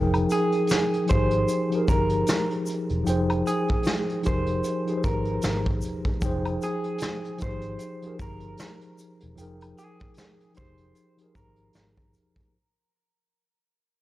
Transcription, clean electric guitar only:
0.32 1.06 G#4 medium
1.09 1.84 C5 medium
1.89 2.48 A#4 medium
3.47 4.21 G#4 medium
4.26 5.00 C5 medium
5.05 5.64 A#4 medium
6.63 7.37 G#4 medium
7.43 8.16 C5 medium
8.22 8.80 A#4 medium
9.79 10.53 G#4 medium
10.57 11.32 C5 medium
11.36 11.95 A#4 medium

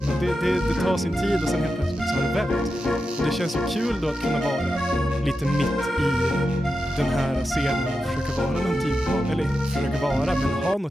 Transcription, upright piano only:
0.08 0.32 C#4 medium
0.08 0.33 F4 medium
0.08 0.33 G#4 medium
0.77 1.02 C#4 medium
0.77 1.02 F4 medium
0.77 1.02 G#4 medium
1.46 1.71 C#4 medium
1.46 1.71 F4 medium
1.46 1.71 A#4 medium
2.15 2.40 C#4 medium
2.15 2.40 F4 medium
2.15 2.40 A#4 medium
2.50 2.61 C#4 medium
2.50 2.61 F4 medium
2.50 2.61 A#4 medium
2.85 2.96 C#4 medium
2.85 2.96 F4 medium
2.85 2.96 A#4 medium
3.19 3.30 C#4 medium
3.19 3.30 F4 medium
3.19 3.30 A#4 loud
3.54 3.65 C#4 medium
3.54 3.65 F4 medium
3.54 3.65 A#4 medium
4.23 4.47 C#4 medium
4.23 4.48 F4 medium
4.23 4.48 A#4 medium
4.92 5.16 C#4 medium
4.92 5.17 F4 medium
4.92 5.17 A#4 medium
5.61 5.86 C#4 medium
5.61 5.86 F4 medium
5.61 5.86 A#4 medium
6.30 6.55 C#4 medium
6.30 6.55 F4 medium
6.30 6.55 A#4 medium
6.99 7.24 C4 medium
6.99 7.24 F4 medium
6.99 7.24 A4 medium
7.69 7.93 C4 medium
7.69 7.93 F4 medium
7.69 7.93 A4 medium
8.38 8.62 C4 medium
8.38 8.62 F4 medium
8.38 8.62 C5 medium
9.06 9.31 C4 medium
9.06 9.31 F4 medium
9.06 9.31 A4 medium
9.75 10.00 C#4 medium
9.75 10.00 F4 medium
9.75 10.00 G#4 medium
10.45 10.69 C#4 medium
10.45 10.69 F4 medium
10.45 10.69 G#4 medium

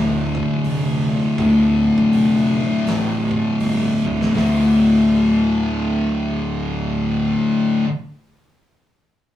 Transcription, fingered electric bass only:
0.00 0.38 D1 loud
0.65 1.12 F1 medium
1.38 1.86 D1 loud
2.13 2.61 F1 medium
2.86 3.34 A1 loud
3.60 3.89 G1 medium
4.05 4.24 D1 medium
4.34 7.32 D1 loud

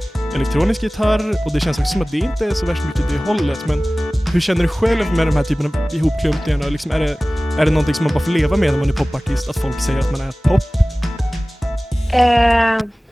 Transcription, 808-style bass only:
0.15 0.61 A1 loud
0.60 0.83 G1 loud
1.03 1.15 A1 medium
1.33 1.68 A1 loud
1.78 2.01 G1 medium
2.21 2.33 F#1 loud
2.50 2.85 D2 loud
2.95 3.18 C#2 medium
3.39 3.51 D2 loud
3.68 4.03 D2 loud
4.13 4.36 C#2 medium
4.56 4.68 B1 loud
4.86 5.32 A1 loud
5.31 5.54 G1 medium
5.74 5.86 A1 medium
6.03 6.38 A1 loud
6.49 6.71 G1 medium
6.91 7.04 F#1 loud
7.21 7.56 D2 loud
7.66 7.89 C#2 medium
8.09 8.21 D2 loud
8.39 8.74 D2 loud
8.84 9.07 C#2 loud
9.27 9.39 B1 loud
9.56 10.03 A1 loud
10.01 10.24 G1 medium
10.45 10.57 A1 medium
10.74 11.09 A1 loud
11.19 11.42 G1 medium
11.62 11.74 F#1 loud
11.92 12.27 D2 loud
12.37 12.59 C#2 loud

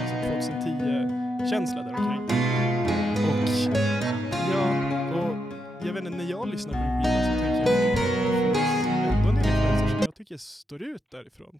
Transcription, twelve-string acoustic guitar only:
0.00 0.48 D#4 medium
2.29 2.88 F4 loud
2.88 3.16 G#3 medium
3.16 3.69 B3 medium
3.75 4.01 C#4 medium
4.02 4.09 D#4 medium
4.32 5.17 F4 medium
7.04 7.66 D#4 medium
7.66 7.95 B4 medium
7.96 8.54 A#4 loud
8.54 8.80 G#4 medium
8.84 9.10 F#4 medium
9.44 10.02 D#4 medium
10.02 10.06 C5 loud

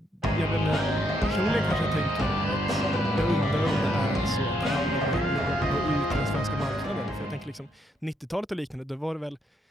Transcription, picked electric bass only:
0.24 1.02 G#1 medium
1.22 1.42 G#2 medium
1.47 2.05 G#1 medium
2.20 2.98 G1 medium
3.18 3.37 G2 medium
3.42 4.00 G1 medium
4.15 4.93 F1 medium
5.13 5.33 F2 loud
5.39 5.96 F1 medium
6.11 6.88 G#1 loud
7.08 7.27 G#2 loud
7.33 7.91 G#1 medium

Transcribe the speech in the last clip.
jag vet inte, personligen kanske jag tänker att jag undrar om det är så att det handlar med att nå, nå ut till den svenska marknaden. För jag tänker liksom 90-talet och liknande, då var det väl